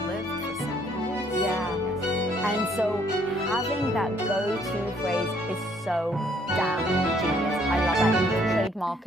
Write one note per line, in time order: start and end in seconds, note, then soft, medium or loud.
0.00 0.57 F#1 medium
0.00 0.56 F#2 medium
0.00 0.13 D4 medium
0.00 0.55 E4 medium
0.00 0.13 D5 medium
0.15 0.18 C#4 medium
0.15 0.23 C#5 medium
0.15 0.23 C#6 medium
0.23 0.41 D4 medium
0.23 0.30 D5 medium
0.23 0.41 D6 loud
0.40 0.49 C#4 medium
0.40 0.49 C#5 medium
0.40 0.58 C#6 loud
0.59 1.64 D2 medium
0.59 1.09 D3 medium
0.59 0.63 B3 loud
0.59 0.95 D4 medium
0.59 0.63 B4 medium
0.59 0.68 B5 loud
0.68 0.75 A3 medium
0.68 0.86 A4 medium
0.68 0.87 A5 medium
0.86 0.94 B3 medium
0.86 0.89 B4 medium
0.86 0.95 B5 medium
0.94 1.12 A3 medium
0.94 1.29 F#4 medium
0.94 1.12 A4 medium
0.94 1.12 A5 loud
1.12 1.19 B3 medium
1.12 1.30 B4 medium
1.12 1.29 B5 loud
1.29 1.48 F#4 loud
1.29 1.65 B4 medium
1.29 1.48 F#5 medium
1.29 1.48 F#6 loud
1.47 1.66 D4 medium
1.47 1.56 D5 medium
1.47 1.67 D6 loud
1.66 2.73 F#1 medium
1.66 2.73 F#2 medium
1.66 2.02 A4 loud
2.01 2.27 F#4 medium
2.01 2.37 B4 loud
2.01 2.27 F#5 loud
2.01 2.11 F#6 loud
2.29 2.32 E4 medium
2.29 2.38 E5 medium
2.29 2.38 E6 loud
2.36 2.45 F#4 loud
2.36 2.73 A4 medium
2.36 2.56 F#5 loud
2.36 2.55 F#6 loud
2.55 2.73 E4 medium
2.55 2.74 E5 medium
2.55 2.73 E6 loud
2.71 3.80 G1 medium
2.71 3.79 G2 loud
2.71 3.44 G4 loud
3.09 3.35 F#4 medium
3.09 3.18 F#5 medium
3.09 3.17 F#6 loud
3.37 3.46 E4 medium
3.37 3.46 E5 medium
3.37 3.46 E6 loud
3.46 3.53 F#4 loud
3.46 3.82 B4 medium
3.46 3.53 F#5 loud
3.46 3.64 F#6 loud
3.64 3.82 E4 medium
3.64 3.82 E5 medium
3.64 3.82 E6 loud
3.81 4.53 A1 medium
3.81 4.52 A2 medium
3.81 4.34 A2 loud
3.81 4.18 A4 loud
4.19 4.27 F#4 loud
4.19 4.56 A4 medium
4.19 4.27 F#5 loud
4.19 4.45 F#6 loud
4.47 4.57 E4 medium
4.47 4.57 E5 medium
4.47 4.57 E6 medium
4.55 4.95 B1 medium
4.55 4.95 B2 medium
4.55 4.66 D4 medium
4.55 4.94 F#4 medium
4.55 4.66 D5 medium
4.55 4.59 D6 loud
4.65 4.86 C#4 medium
4.65 4.86 C#5 medium
4.65 4.73 C#6 loud
4.86 4.96 B3 medium
4.86 4.95 B4 medium
4.86 4.90 B5 medium
4.94 5.93 A1 medium
4.94 5.92 A2 medium
4.94 5.35 D4 loud
4.94 5.93 A4 medium
4.94 5.34 D5 loud
4.94 5.34 D6 loud
5.34 5.92 C#4 medium
5.34 5.92 C#5 medium
5.34 5.93 C#6 medium
6.12 6.64 D3 loud
6.12 6.52 B5 loud
6.48 6.58 F#1 loud
6.48 6.57 F#2 medium
6.48 6.79 F#3 loud
6.48 6.62 F#3 medium
6.48 6.75 F#4 loud
6.48 6.76 F#4 loud
6.48 6.62 F#5 medium
6.48 6.88 A5 medium
6.48 6.56 F#6 loud
6.76 6.86 E2 medium
6.76 6.81 E3 medium
6.76 6.89 E3 medium
6.76 6.86 E4 medium
6.76 6.81 E4 medium
6.76 6.88 E5 medium
6.76 6.81 E5 medium
6.76 6.86 E6 loud
6.86 7.04 F#1 loud
6.86 7.04 F#2 loud
6.86 7.03 F#3 loud
6.86 7.05 F#3 loud
6.86 6.94 F#4 loud
6.86 7.04 F#4 loud
6.86 6.94 F#4 loud
6.86 6.95 F#5 loud
6.86 8.30 F#5 loud
6.86 7.03 F#5 loud
6.86 7.04 F#6 loud
7.03 7.22 E1 loud
7.03 7.22 E2 medium
7.03 7.21 E3 loud
7.03 7.22 E3 loud
7.03 7.12 E4 medium
7.03 7.22 E4 loud
7.03 7.25 E5 medium
7.03 7.24 E5 loud
7.03 7.12 E6 loud
7.21 7.31 D2 loud
7.21 7.31 D3 loud
7.21 7.31 D4 loud
7.21 7.27 D4 loud
7.21 7.32 D4 loud
7.21 7.31 D5 loud
7.21 7.34 D5 loud
7.21 7.30 D6 loud
7.31 7.49 C#2 medium
7.31 7.49 C#3 medium
7.31 7.49 C#4 medium
7.31 7.41 C#4 medium
7.31 7.40 C#5 medium
7.31 7.49 C#5 medium
7.31 7.39 C#6 loud
7.48 7.53 D2 medium
7.48 7.58 D3 medium
7.48 7.53 D4 medium
7.48 7.59 D4 medium
7.48 7.60 D5 medium
7.48 7.54 D5 medium
7.48 7.58 D6 loud
7.57 7.76 C#2 medium
7.57 7.76 C#2 loud
7.57 7.76 C#3 loud
7.57 7.67 C#3 loud
7.57 7.76 C#4 loud
7.57 7.76 C#4 medium
7.57 7.80 C#4 loud
7.57 7.78 C#5 loud
7.57 7.67 C#5 loud
7.57 7.75 C#6 loud
7.76 7.94 D2 loud
7.76 7.96 D3 loud
7.76 7.85 D3 loud
7.76 7.94 D4 loud
7.76 7.85 D5 loud
7.76 7.95 D5 loud
7.76 7.94 D6 loud
7.94 8.12 A1 loud
7.94 8.12 A2 loud
7.94 8.12 A3 loud
7.94 8.01 A4 loud
7.94 8.12 A4 loud
7.94 8.16 A4 loud
7.94 8.15 A5 loud
7.94 8.02 A5 loud
7.94 8.12 A6 loud
8.11 8.30 F#1 loud
8.11 8.30 F#2 loud
8.11 8.20 F#3 loud
8.11 8.21 F#3 loud
8.11 8.29 F#4 loud
8.11 8.30 F#4 loud
8.11 8.31 F#4 loud
8.11 8.30 F#5 loud
8.11 8.31 F#5 loud
8.11 8.20 F#6 loud
8.29 8.63 A1 loud
8.29 8.62 A2 loud
8.29 8.67 A2 loud
8.29 8.64 A3 medium
8.29 8.38 A3 medium
8.29 8.65 C#4 medium
8.29 8.38 E4 medium
8.29 8.66 E4 medium
8.29 8.36 A4 medium
8.29 8.64 A4 medium
8.29 8.36 C#5 medium
8.29 8.65 C#5 medium
8.29 8.66 E5 loud
8.29 8.65 E5 medium
8.49 8.56 A3 medium
8.49 8.56 E4 medium
8.49 8.56 A4 medium
8.49 8.56 C#5 medium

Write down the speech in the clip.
lived for so many years. Yeah. Yes. And so having that go to phrase is so damn genius. I love that. You need to trademark